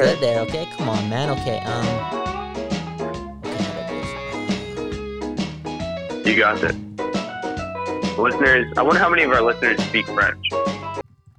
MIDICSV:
0, 0, Header, 1, 7, 480
1, 0, Start_track
1, 0, Tempo, 442478
1, 1492, Time_signature, 4, 2, 24, 8
1, 11944, End_track
2, 0, Start_track
2, 0, Title_t, "Overdriven electric guitar"
2, 0, Program_c, 0, 29
2, 63, Note_on_c, 0, 73, 92
2, 523, Note_off_c, 0, 73, 0
2, 569, Note_on_c, 0, 68, 80
2, 856, Note_off_c, 0, 68, 0
2, 879, Note_on_c, 0, 64, 82
2, 1023, Note_off_c, 0, 64, 0
2, 1058, Note_on_c, 0, 68, 72
2, 1341, Note_off_c, 0, 68, 0
2, 1356, Note_on_c, 0, 66, 80
2, 2741, Note_off_c, 0, 66, 0
2, 3753, Note_on_c, 0, 71, 84
2, 3768, Note_on_c, 0, 76, 82
2, 3896, Note_off_c, 0, 71, 0
2, 3898, Note_off_c, 0, 76, 0
2, 3907, Note_on_c, 0, 71, 76
2, 3915, Note_on_c, 0, 76, 61
2, 4051, Note_off_c, 0, 71, 0
2, 4059, Note_off_c, 0, 76, 0
2, 4079, Note_on_c, 0, 71, 68
2, 4087, Note_on_c, 0, 76, 81
2, 4207, Note_off_c, 0, 71, 0
2, 4207, Note_on_c, 0, 68, 65
2, 4215, Note_off_c, 0, 76, 0
2, 4215, Note_on_c, 0, 73, 52
2, 4355, Note_off_c, 0, 68, 0
2, 4360, Note_off_c, 0, 73, 0
2, 4368, Note_on_c, 0, 68, 74
2, 4373, Note_on_c, 0, 73, 83
2, 4502, Note_off_c, 0, 68, 0
2, 4513, Note_off_c, 0, 73, 0
2, 4515, Note_on_c, 0, 68, 72
2, 4526, Note_on_c, 0, 73, 83
2, 4673, Note_off_c, 0, 68, 0
2, 4685, Note_on_c, 0, 68, 85
2, 4686, Note_off_c, 0, 73, 0
2, 5622, Note_off_c, 0, 68, 0
2, 6146, Note_on_c, 0, 80, 80
2, 6292, Note_off_c, 0, 80, 0
2, 6297, Note_on_c, 0, 76, 76
2, 6451, Note_off_c, 0, 76, 0
2, 6473, Note_on_c, 0, 73, 71
2, 6616, Note_off_c, 0, 73, 0
2, 6616, Note_on_c, 0, 71, 78
2, 6790, Note_off_c, 0, 71, 0
2, 6790, Note_on_c, 0, 73, 75
2, 7249, Note_off_c, 0, 73, 0
2, 10010, Note_on_c, 0, 80, 87
2, 10146, Note_off_c, 0, 80, 0
2, 10156, Note_on_c, 0, 76, 94
2, 10299, Note_off_c, 0, 76, 0
2, 10324, Note_on_c, 0, 71, 76
2, 10463, Note_off_c, 0, 71, 0
2, 10482, Note_on_c, 0, 71, 75
2, 10626, Note_off_c, 0, 71, 0
2, 10626, Note_on_c, 0, 72, 83
2, 11083, Note_off_c, 0, 72, 0
2, 11944, End_track
3, 0, Start_track
3, 0, Title_t, "Clean electric guitar"
3, 0, Program_c, 1, 27
3, 1990, Note_on_c, 1, 61, 71
3, 2137, Note_off_c, 1, 61, 0
3, 2151, Note_on_c, 1, 64, 74
3, 2298, Note_off_c, 1, 64, 0
3, 2317, Note_on_c, 1, 66, 74
3, 2461, Note_off_c, 1, 66, 0
3, 2469, Note_on_c, 1, 68, 93
3, 3083, Note_off_c, 1, 68, 0
3, 3113, Note_on_c, 1, 68, 81
3, 3265, Note_off_c, 1, 68, 0
3, 3265, Note_on_c, 1, 65, 99
3, 3517, Note_off_c, 1, 65, 0
3, 7583, Note_on_c, 1, 71, 81
3, 7734, Note_off_c, 1, 71, 0
3, 7750, Note_on_c, 1, 76, 82
3, 7898, Note_off_c, 1, 76, 0
3, 7905, Note_on_c, 1, 78, 83
3, 8210, Note_off_c, 1, 78, 0
3, 8235, Note_on_c, 1, 76, 91
3, 8380, Note_off_c, 1, 76, 0
3, 8407, Note_on_c, 1, 71, 80
3, 9011, Note_off_c, 1, 71, 0
3, 9028, Note_on_c, 1, 71, 81
3, 9176, Note_off_c, 1, 71, 0
3, 9187, Note_on_c, 1, 68, 92
3, 9899, Note_off_c, 1, 68, 0
3, 11425, Note_on_c, 1, 73, 88
3, 11566, Note_on_c, 1, 68, 68
3, 11571, Note_off_c, 1, 73, 0
3, 11721, Note_off_c, 1, 68, 0
3, 11744, Note_on_c, 1, 64, 84
3, 11890, Note_off_c, 1, 64, 0
3, 11944, End_track
4, 0, Start_track
4, 0, Title_t, "Honky-tonk piano"
4, 0, Program_c, 2, 3
4, 376, Note_on_c, 2, 59, 67
4, 378, Note_on_c, 2, 65, 62
4, 380, Note_on_c, 2, 71, 73
4, 381, Note_on_c, 2, 63, 55
4, 452, Note_off_c, 2, 59, 0
4, 453, Note_off_c, 2, 65, 0
4, 455, Note_off_c, 2, 63, 0
4, 455, Note_off_c, 2, 71, 0
4, 846, Note_on_c, 2, 59, 65
4, 849, Note_on_c, 2, 65, 60
4, 855, Note_on_c, 2, 63, 65
4, 857, Note_on_c, 2, 68, 69
4, 928, Note_off_c, 2, 59, 0
4, 930, Note_off_c, 2, 65, 0
4, 933, Note_off_c, 2, 63, 0
4, 934, Note_off_c, 2, 68, 0
4, 1345, Note_on_c, 2, 63, 61
4, 1346, Note_on_c, 2, 68, 81
4, 1348, Note_on_c, 2, 59, 67
4, 1348, Note_on_c, 2, 65, 68
4, 1418, Note_off_c, 2, 63, 0
4, 1419, Note_off_c, 2, 68, 0
4, 1420, Note_off_c, 2, 59, 0
4, 1420, Note_off_c, 2, 65, 0
4, 1810, Note_on_c, 2, 61, 60
4, 1811, Note_on_c, 2, 58, 73
4, 1824, Note_on_c, 2, 68, 69
4, 1826, Note_on_c, 2, 64, 67
4, 1891, Note_off_c, 2, 61, 0
4, 1892, Note_off_c, 2, 58, 0
4, 1898, Note_off_c, 2, 68, 0
4, 1899, Note_off_c, 2, 64, 0
4, 2290, Note_on_c, 2, 58, 81
4, 2296, Note_on_c, 2, 61, 78
4, 2297, Note_on_c, 2, 68, 85
4, 2298, Note_on_c, 2, 64, 73
4, 2372, Note_off_c, 2, 58, 0
4, 2375, Note_off_c, 2, 61, 0
4, 2375, Note_off_c, 2, 68, 0
4, 2376, Note_off_c, 2, 64, 0
4, 2759, Note_on_c, 2, 58, 76
4, 2763, Note_on_c, 2, 64, 73
4, 2766, Note_on_c, 2, 61, 76
4, 2769, Note_on_c, 2, 68, 81
4, 2847, Note_off_c, 2, 58, 0
4, 2849, Note_off_c, 2, 64, 0
4, 2850, Note_off_c, 2, 61, 0
4, 2851, Note_off_c, 2, 68, 0
4, 3246, Note_on_c, 2, 68, 96
4, 3247, Note_on_c, 2, 58, 88
4, 3247, Note_on_c, 2, 61, 76
4, 3247, Note_on_c, 2, 64, 77
4, 3330, Note_off_c, 2, 68, 0
4, 3331, Note_off_c, 2, 58, 0
4, 3331, Note_off_c, 2, 61, 0
4, 3331, Note_off_c, 2, 64, 0
4, 3723, Note_on_c, 2, 59, 68
4, 3724, Note_on_c, 2, 65, 59
4, 3727, Note_on_c, 2, 63, 59
4, 3732, Note_on_c, 2, 68, 79
4, 3809, Note_off_c, 2, 59, 0
4, 3810, Note_off_c, 2, 65, 0
4, 3811, Note_off_c, 2, 63, 0
4, 3814, Note_off_c, 2, 68, 0
4, 4215, Note_on_c, 2, 59, 69
4, 4224, Note_on_c, 2, 63, 62
4, 4224, Note_on_c, 2, 68, 84
4, 4226, Note_on_c, 2, 65, 67
4, 4295, Note_off_c, 2, 59, 0
4, 4300, Note_off_c, 2, 63, 0
4, 4300, Note_off_c, 2, 68, 0
4, 4301, Note_off_c, 2, 65, 0
4, 4692, Note_on_c, 2, 59, 71
4, 4697, Note_on_c, 2, 63, 66
4, 4698, Note_on_c, 2, 65, 62
4, 4699, Note_on_c, 2, 71, 69
4, 4774, Note_off_c, 2, 59, 0
4, 4776, Note_off_c, 2, 63, 0
4, 4777, Note_off_c, 2, 65, 0
4, 4777, Note_off_c, 2, 71, 0
4, 5166, Note_on_c, 2, 59, 72
4, 5169, Note_on_c, 2, 63, 69
4, 5171, Note_on_c, 2, 70, 88
4, 5174, Note_on_c, 2, 65, 73
4, 5251, Note_off_c, 2, 59, 0
4, 5252, Note_off_c, 2, 63, 0
4, 5254, Note_off_c, 2, 70, 0
4, 5255, Note_off_c, 2, 65, 0
4, 5650, Note_on_c, 2, 63, 72
4, 5655, Note_on_c, 2, 59, 84
4, 5655, Note_on_c, 2, 68, 94
4, 5657, Note_on_c, 2, 65, 75
4, 5733, Note_off_c, 2, 63, 0
4, 5735, Note_off_c, 2, 59, 0
4, 5736, Note_off_c, 2, 65, 0
4, 5736, Note_off_c, 2, 68, 0
4, 6123, Note_on_c, 2, 65, 63
4, 6124, Note_on_c, 2, 68, 73
4, 6126, Note_on_c, 2, 59, 68
4, 6126, Note_on_c, 2, 63, 63
4, 6210, Note_off_c, 2, 65, 0
4, 6210, Note_off_c, 2, 68, 0
4, 6211, Note_off_c, 2, 59, 0
4, 6211, Note_off_c, 2, 63, 0
4, 6604, Note_on_c, 2, 59, 68
4, 6612, Note_on_c, 2, 70, 75
4, 6614, Note_on_c, 2, 63, 62
4, 6614, Note_on_c, 2, 65, 64
4, 6690, Note_off_c, 2, 59, 0
4, 6694, Note_off_c, 2, 70, 0
4, 6695, Note_off_c, 2, 63, 0
4, 6695, Note_off_c, 2, 65, 0
4, 7081, Note_on_c, 2, 63, 67
4, 7083, Note_on_c, 2, 59, 72
4, 7086, Note_on_c, 2, 70, 73
4, 7091, Note_on_c, 2, 65, 68
4, 7168, Note_off_c, 2, 63, 0
4, 7169, Note_off_c, 2, 59, 0
4, 7171, Note_off_c, 2, 70, 0
4, 7173, Note_off_c, 2, 65, 0
4, 7577, Note_on_c, 2, 60, 83
4, 7578, Note_on_c, 2, 66, 70
4, 7579, Note_on_c, 2, 63, 78
4, 7586, Note_on_c, 2, 70, 91
4, 7656, Note_off_c, 2, 60, 0
4, 7657, Note_off_c, 2, 63, 0
4, 7657, Note_off_c, 2, 66, 0
4, 7660, Note_off_c, 2, 70, 0
4, 8058, Note_on_c, 2, 70, 91
4, 8060, Note_on_c, 2, 66, 77
4, 8061, Note_on_c, 2, 60, 81
4, 8065, Note_on_c, 2, 63, 74
4, 8136, Note_off_c, 2, 70, 0
4, 8137, Note_off_c, 2, 66, 0
4, 8138, Note_off_c, 2, 60, 0
4, 8140, Note_off_c, 2, 63, 0
4, 8534, Note_on_c, 2, 60, 76
4, 8544, Note_on_c, 2, 66, 69
4, 8546, Note_on_c, 2, 63, 80
4, 8551, Note_on_c, 2, 70, 81
4, 8614, Note_off_c, 2, 60, 0
4, 8619, Note_off_c, 2, 66, 0
4, 8620, Note_off_c, 2, 63, 0
4, 8623, Note_off_c, 2, 70, 0
4, 9022, Note_on_c, 2, 60, 81
4, 9025, Note_on_c, 2, 63, 80
4, 9027, Note_on_c, 2, 66, 80
4, 9033, Note_on_c, 2, 70, 94
4, 9098, Note_off_c, 2, 60, 0
4, 9099, Note_off_c, 2, 63, 0
4, 9100, Note_off_c, 2, 66, 0
4, 9103, Note_off_c, 2, 70, 0
4, 9504, Note_on_c, 2, 60, 82
4, 9506, Note_on_c, 2, 66, 78
4, 9508, Note_on_c, 2, 63, 74
4, 9508, Note_on_c, 2, 70, 99
4, 9578, Note_off_c, 2, 60, 0
4, 9579, Note_off_c, 2, 66, 0
4, 9580, Note_off_c, 2, 63, 0
4, 9580, Note_off_c, 2, 70, 0
4, 9973, Note_on_c, 2, 63, 60
4, 9979, Note_on_c, 2, 60, 67
4, 9980, Note_on_c, 2, 66, 63
4, 9982, Note_on_c, 2, 70, 71
4, 10052, Note_off_c, 2, 63, 0
4, 10055, Note_off_c, 2, 60, 0
4, 10056, Note_off_c, 2, 66, 0
4, 10057, Note_off_c, 2, 70, 0
4, 10462, Note_on_c, 2, 60, 70
4, 10465, Note_on_c, 2, 63, 57
4, 10466, Note_on_c, 2, 70, 83
4, 10468, Note_on_c, 2, 66, 69
4, 10536, Note_off_c, 2, 60, 0
4, 10537, Note_off_c, 2, 63, 0
4, 10538, Note_off_c, 2, 70, 0
4, 10539, Note_off_c, 2, 66, 0
4, 10931, Note_on_c, 2, 60, 70
4, 10932, Note_on_c, 2, 63, 64
4, 10933, Note_on_c, 2, 66, 65
4, 10935, Note_on_c, 2, 68, 78
4, 11010, Note_off_c, 2, 60, 0
4, 11010, Note_off_c, 2, 63, 0
4, 11011, Note_off_c, 2, 66, 0
4, 11012, Note_off_c, 2, 68, 0
4, 11402, Note_on_c, 2, 61, 77
4, 11406, Note_on_c, 2, 68, 76
4, 11407, Note_on_c, 2, 64, 80
4, 11411, Note_on_c, 2, 70, 90
4, 11485, Note_off_c, 2, 61, 0
4, 11486, Note_off_c, 2, 68, 0
4, 11487, Note_off_c, 2, 64, 0
4, 11489, Note_off_c, 2, 70, 0
4, 11886, Note_on_c, 2, 61, 86
4, 11888, Note_on_c, 2, 64, 77
4, 11893, Note_on_c, 2, 68, 77
4, 11899, Note_on_c, 2, 70, 89
4, 11944, Note_off_c, 2, 61, 0
4, 11944, Note_off_c, 2, 64, 0
4, 11944, Note_off_c, 2, 68, 0
4, 11944, Note_off_c, 2, 70, 0
4, 11944, End_track
5, 0, Start_track
5, 0, Title_t, "Fingered electric bass"
5, 0, Program_c, 3, 33
5, 49, Note_on_c, 3, 47, 85
5, 516, Note_off_c, 3, 47, 0
5, 525, Note_on_c, 3, 46, 78
5, 994, Note_off_c, 3, 46, 0
5, 1005, Note_on_c, 3, 44, 83
5, 1301, Note_off_c, 3, 44, 0
5, 1491, Note_on_c, 3, 42, 85
5, 1958, Note_off_c, 3, 42, 0
5, 1973, Note_on_c, 3, 39, 81
5, 2266, Note_off_c, 3, 39, 0
5, 2454, Note_on_c, 3, 37, 85
5, 2920, Note_off_c, 3, 37, 0
5, 2926, Note_on_c, 3, 40, 83
5, 3396, Note_off_c, 3, 40, 0
5, 3406, Note_on_c, 3, 37, 77
5, 3704, Note_off_c, 3, 37, 0
5, 3892, Note_on_c, 3, 34, 89
5, 4360, Note_off_c, 3, 34, 0
5, 4368, Note_on_c, 3, 35, 88
5, 4664, Note_off_c, 3, 35, 0
5, 4856, Note_on_c, 3, 36, 84
5, 5322, Note_off_c, 3, 36, 0
5, 5337, Note_on_c, 3, 37, 80
5, 5802, Note_off_c, 3, 37, 0
5, 5819, Note_on_c, 3, 39, 89
5, 6283, Note_off_c, 3, 39, 0
5, 6290, Note_on_c, 3, 41, 76
5, 6585, Note_off_c, 3, 41, 0
5, 6784, Note_on_c, 3, 42, 79
5, 7245, Note_off_c, 3, 42, 0
5, 7254, Note_on_c, 3, 44, 80
5, 7720, Note_off_c, 3, 44, 0
5, 7745, Note_on_c, 3, 46, 87
5, 8206, Note_off_c, 3, 46, 0
5, 8213, Note_on_c, 3, 42, 86
5, 8679, Note_off_c, 3, 42, 0
5, 8695, Note_on_c, 3, 41, 83
5, 9160, Note_off_c, 3, 41, 0
5, 9182, Note_on_c, 3, 39, 76
5, 9639, Note_off_c, 3, 39, 0
5, 9645, Note_on_c, 3, 36, 95
5, 10113, Note_off_c, 3, 36, 0
5, 10136, Note_on_c, 3, 34, 81
5, 10598, Note_off_c, 3, 34, 0
5, 10610, Note_on_c, 3, 32, 89
5, 11075, Note_off_c, 3, 32, 0
5, 11083, Note_on_c, 3, 30, 88
5, 11550, Note_off_c, 3, 30, 0
5, 11563, Note_on_c, 3, 31, 97
5, 11944, Note_off_c, 3, 31, 0
5, 11944, End_track
6, 0, Start_track
6, 0, Title_t, "Muted fingered electric bass strokes"
6, 1325, Note_on_c, 9, 29, 35
6, 1433, Note_off_c, 9, 29, 0
6, 2292, Note_on_c, 9, 29, 34
6, 2400, Note_off_c, 9, 29, 0
6, 3727, Note_on_c, 9, 29, 43
6, 3836, Note_off_c, 9, 29, 0
6, 6612, Note_on_c, 9, 29, 41
6, 6720, Note_off_c, 9, 29, 0
6, 11944, End_track
7, 0, Start_track
7, 0, Title_t, "Drums"
7, 42, Note_on_c, 9, 42, 82
7, 56, Note_on_c, 9, 38, 105
7, 151, Note_off_c, 9, 42, 0
7, 165, Note_off_c, 9, 38, 0
7, 370, Note_on_c, 9, 42, 58
7, 478, Note_off_c, 9, 42, 0
7, 526, Note_on_c, 9, 36, 95
7, 527, Note_on_c, 9, 42, 77
7, 541, Note_on_c, 9, 38, 31
7, 634, Note_off_c, 9, 36, 0
7, 636, Note_off_c, 9, 42, 0
7, 650, Note_off_c, 9, 38, 0
7, 846, Note_on_c, 9, 42, 63
7, 860, Note_on_c, 9, 38, 34
7, 954, Note_off_c, 9, 42, 0
7, 968, Note_off_c, 9, 38, 0
7, 1007, Note_on_c, 9, 42, 82
7, 1021, Note_on_c, 9, 38, 96
7, 1116, Note_off_c, 9, 42, 0
7, 1130, Note_off_c, 9, 38, 0
7, 1331, Note_on_c, 9, 42, 56
7, 1440, Note_off_c, 9, 42, 0
7, 1490, Note_on_c, 9, 36, 105
7, 1491, Note_on_c, 9, 42, 71
7, 1598, Note_off_c, 9, 36, 0
7, 1599, Note_off_c, 9, 42, 0
7, 1807, Note_on_c, 9, 42, 58
7, 1821, Note_on_c, 9, 38, 27
7, 1915, Note_off_c, 9, 42, 0
7, 1930, Note_off_c, 9, 38, 0
7, 1972, Note_on_c, 9, 42, 87
7, 1986, Note_on_c, 9, 38, 101
7, 2080, Note_off_c, 9, 42, 0
7, 2094, Note_off_c, 9, 38, 0
7, 2295, Note_on_c, 9, 42, 55
7, 2403, Note_off_c, 9, 42, 0
7, 2448, Note_on_c, 9, 42, 69
7, 2450, Note_on_c, 9, 36, 96
7, 2462, Note_on_c, 9, 38, 27
7, 2557, Note_off_c, 9, 42, 0
7, 2559, Note_off_c, 9, 36, 0
7, 2571, Note_off_c, 9, 38, 0
7, 2761, Note_on_c, 9, 42, 58
7, 2776, Note_on_c, 9, 38, 33
7, 2870, Note_off_c, 9, 42, 0
7, 2884, Note_off_c, 9, 38, 0
7, 2930, Note_on_c, 9, 42, 80
7, 2944, Note_on_c, 9, 38, 100
7, 3038, Note_off_c, 9, 42, 0
7, 3052, Note_off_c, 9, 38, 0
7, 3236, Note_on_c, 9, 42, 52
7, 3344, Note_off_c, 9, 42, 0
7, 3408, Note_on_c, 9, 36, 94
7, 3408, Note_on_c, 9, 42, 79
7, 3517, Note_off_c, 9, 36, 0
7, 3517, Note_off_c, 9, 42, 0
7, 3736, Note_on_c, 9, 42, 52
7, 3750, Note_on_c, 9, 38, 29
7, 3845, Note_off_c, 9, 42, 0
7, 3859, Note_off_c, 9, 38, 0
7, 3889, Note_on_c, 9, 42, 86
7, 3903, Note_on_c, 9, 38, 111
7, 3997, Note_off_c, 9, 42, 0
7, 4011, Note_off_c, 9, 38, 0
7, 4202, Note_on_c, 9, 42, 51
7, 4310, Note_off_c, 9, 42, 0
7, 4370, Note_on_c, 9, 36, 93
7, 4370, Note_on_c, 9, 42, 75
7, 4478, Note_off_c, 9, 36, 0
7, 4478, Note_off_c, 9, 42, 0
7, 4689, Note_on_c, 9, 42, 59
7, 4798, Note_off_c, 9, 42, 0
7, 4858, Note_on_c, 9, 42, 78
7, 4873, Note_on_c, 9, 38, 109
7, 4967, Note_off_c, 9, 42, 0
7, 4981, Note_off_c, 9, 38, 0
7, 5170, Note_on_c, 9, 42, 65
7, 5278, Note_off_c, 9, 42, 0
7, 5334, Note_on_c, 9, 36, 101
7, 5341, Note_on_c, 9, 42, 82
7, 5443, Note_off_c, 9, 36, 0
7, 5449, Note_off_c, 9, 42, 0
7, 5657, Note_on_c, 9, 42, 62
7, 5766, Note_off_c, 9, 42, 0
7, 5827, Note_on_c, 9, 42, 82
7, 5841, Note_on_c, 9, 38, 98
7, 5935, Note_off_c, 9, 42, 0
7, 5949, Note_off_c, 9, 38, 0
7, 6142, Note_on_c, 9, 42, 57
7, 6156, Note_on_c, 9, 38, 27
7, 6250, Note_off_c, 9, 42, 0
7, 6264, Note_off_c, 9, 38, 0
7, 6291, Note_on_c, 9, 42, 70
7, 6292, Note_on_c, 9, 36, 96
7, 6305, Note_on_c, 9, 38, 28
7, 6400, Note_off_c, 9, 36, 0
7, 6400, Note_off_c, 9, 42, 0
7, 6414, Note_off_c, 9, 38, 0
7, 6614, Note_on_c, 9, 42, 56
7, 6723, Note_off_c, 9, 42, 0
7, 6768, Note_on_c, 9, 42, 76
7, 6782, Note_on_c, 9, 38, 96
7, 6877, Note_off_c, 9, 42, 0
7, 6891, Note_off_c, 9, 38, 0
7, 7106, Note_on_c, 9, 38, 50
7, 7190, Note_on_c, 9, 43, 86
7, 7215, Note_off_c, 9, 38, 0
7, 7249, Note_on_c, 9, 36, 95
7, 7251, Note_on_c, 9, 42, 74
7, 7299, Note_off_c, 9, 43, 0
7, 7358, Note_off_c, 9, 36, 0
7, 7359, Note_off_c, 9, 42, 0
7, 7570, Note_on_c, 9, 42, 50
7, 7678, Note_off_c, 9, 42, 0
7, 7734, Note_on_c, 9, 42, 74
7, 7748, Note_on_c, 9, 38, 109
7, 7843, Note_off_c, 9, 42, 0
7, 7857, Note_off_c, 9, 38, 0
7, 8052, Note_on_c, 9, 42, 61
7, 8067, Note_on_c, 9, 38, 32
7, 8161, Note_off_c, 9, 42, 0
7, 8175, Note_off_c, 9, 38, 0
7, 8210, Note_on_c, 9, 36, 101
7, 8212, Note_on_c, 9, 42, 73
7, 8318, Note_off_c, 9, 36, 0
7, 8321, Note_off_c, 9, 42, 0
7, 8523, Note_on_c, 9, 42, 65
7, 8631, Note_off_c, 9, 42, 0
7, 8699, Note_on_c, 9, 42, 76
7, 8713, Note_on_c, 9, 38, 107
7, 8807, Note_off_c, 9, 42, 0
7, 8821, Note_off_c, 9, 38, 0
7, 9012, Note_on_c, 9, 42, 61
7, 9121, Note_off_c, 9, 42, 0
7, 9175, Note_on_c, 9, 36, 113
7, 9183, Note_on_c, 9, 42, 89
7, 9284, Note_off_c, 9, 36, 0
7, 9291, Note_off_c, 9, 42, 0
7, 9495, Note_on_c, 9, 42, 63
7, 9604, Note_off_c, 9, 42, 0
7, 9661, Note_on_c, 9, 42, 86
7, 9675, Note_on_c, 9, 38, 108
7, 9769, Note_off_c, 9, 42, 0
7, 9783, Note_off_c, 9, 38, 0
7, 9978, Note_on_c, 9, 42, 59
7, 10087, Note_off_c, 9, 42, 0
7, 10131, Note_on_c, 9, 36, 105
7, 10139, Note_on_c, 9, 42, 75
7, 10240, Note_off_c, 9, 36, 0
7, 10248, Note_off_c, 9, 42, 0
7, 10448, Note_on_c, 9, 42, 60
7, 10557, Note_off_c, 9, 42, 0
7, 10599, Note_on_c, 9, 42, 75
7, 10613, Note_on_c, 9, 38, 112
7, 10708, Note_off_c, 9, 42, 0
7, 10722, Note_off_c, 9, 38, 0
7, 10915, Note_on_c, 9, 42, 50
7, 11024, Note_off_c, 9, 42, 0
7, 11080, Note_on_c, 9, 42, 79
7, 11081, Note_on_c, 9, 36, 103
7, 11188, Note_off_c, 9, 42, 0
7, 11189, Note_off_c, 9, 36, 0
7, 11392, Note_on_c, 9, 42, 57
7, 11406, Note_on_c, 9, 38, 30
7, 11501, Note_off_c, 9, 42, 0
7, 11515, Note_off_c, 9, 38, 0
7, 11554, Note_on_c, 9, 42, 79
7, 11568, Note_on_c, 9, 38, 107
7, 11663, Note_off_c, 9, 42, 0
7, 11677, Note_off_c, 9, 38, 0
7, 11869, Note_on_c, 9, 42, 53
7, 11944, Note_off_c, 9, 42, 0
7, 11944, End_track
0, 0, End_of_file